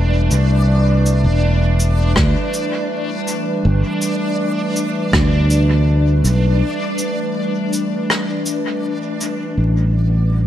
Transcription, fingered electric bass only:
0.00 0.28 E1 medium
0.31 1.26 C2 medium
1.24 2.13 E1 medium
2.17 2.34 D2 medium
3.65 3.82 G1 loud
5.13 6.21 D2 loud
6.24 6.61 B1 medium
9.57 10.47 A1 medium

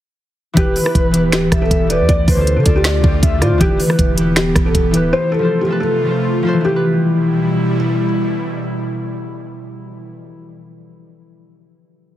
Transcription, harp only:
0.53 0.82 E3 medium
0.53 0.76 E4 loud
0.53 0.77 G4 medium
0.59 0.78 B4 loud
0.83 1.10 E3 medium
0.83 1.05 E4 medium
0.83 1.06 G4 medium
0.89 1.07 B4 medium
1.11 1.86 E3 medium
1.11 1.89 E4 medium
1.11 1.91 G4 medium
1.17 3.22 B4 medium
1.87 2.14 E3 medium
1.87 2.08 E4 medium
1.87 2.09 G4 medium
1.93 2.10 D5 medium
2.35 2.62 D3 medium
2.35 2.57 D4 medium
2.35 2.58 F4 medium
2.41 2.59 A4 medium
2.63 3.00 D3 medium
2.63 2.92 D4 medium
2.63 2.93 F4 medium
2.69 2.94 A4 medium
3.01 3.37 D3 medium
3.01 3.30 D4 medium
3.01 3.31 F4 medium
3.07 3.32 G4 medium
3.38 3.66 D3 medium
3.38 3.55 D4 medium
3.38 3.56 F4 medium
3.44 3.57 C5 medium
3.58 3.86 E3 loud
3.58 3.80 E4 loud
3.58 3.81 G4 medium
3.64 3.82 B4 loud
3.87 4.14 E3 medium
3.87 4.09 E4 medium
3.87 4.10 G4 medium
3.93 4.11 B4 medium
4.15 4.90 E3 medium
4.15 4.92 E4 medium
4.15 4.94 G4 medium
4.21 4.96 B4 medium
4.91 5.18 E3 medium
4.91 5.12 E4 medium
4.91 5.13 G4 medium
4.97 5.14 B4 medium
5.39 5.65 F3 medium
5.39 5.61 F4 medium
5.39 5.62 A4 medium
5.45 5.63 C5 medium
5.66 6.04 F3 medium
5.66 5.96 F4 medium
5.66 5.97 A4 medium
5.72 5.98 B4 medium
6.05 6.42 F3 medium
6.05 6.34 F4 medium
6.05 6.35 A4 medium
6.11 6.36 C5 medium
6.43 6.70 F3 loud
6.43 6.59 F4 medium
6.43 6.60 A4 medium
6.49 6.61 C5 loud
6.53 10.43 E3 medium
6.61 10.04 E4 medium
6.68 10.12 G4 medium
6.76 10.20 B4 loud

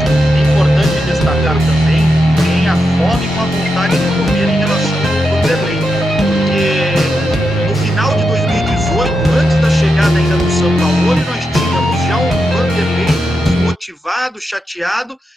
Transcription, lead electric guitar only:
0.06 1.55 C5 loud
3.89 4.08 C5 loud
4.09 4.27 A#4 medium
4.28 4.46 C5 medium
4.47 4.65 D#5 medium
4.65 4.84 C5 loud
4.85 5.04 A#4 medium
5.04 5.23 C5 medium
5.25 5.42 D#5 medium
5.44 5.62 C5 loud
5.64 5.83 A#4 medium
5.83 6.00 C5 loud
6.01 6.22 D#5 medium
6.22 7.69 C5 loud
8.10 8.47 D#5 medium
8.48 8.66 F5 loud
8.67 9.04 F5 medium
9.05 9.79 C5 medium
9.84 10.02 G4 medium
10.02 10.76 F4 medium
10.78 11.15 D#4 loud
11.55 11.73 C6 loud
11.73 11.92 A#5 loud
11.93 12.12 G5 loud
12.12 12.30 F5 medium
12.30 12.49 D#5 loud
12.51 12.69 C5 loud
12.69 13.06 A#4 medium
13.07 13.76 A#4 loud

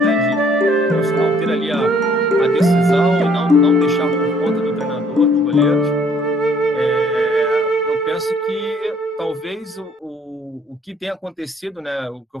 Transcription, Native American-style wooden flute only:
0.07 0.34 E5 medium
0.36 0.63 D5 medium
0.63 0.93 C5 medium
0.63 0.68 D5 medium
0.91 1.54 A4 medium
1.77 2.33 A#4 medium
2.33 2.39 A#4 medium
2.38 2.64 A4 medium
2.62 3.23 F5 medium
3.22 3.51 G4 medium
3.52 4.78 A4 medium
5.54 9.35 A4 medium

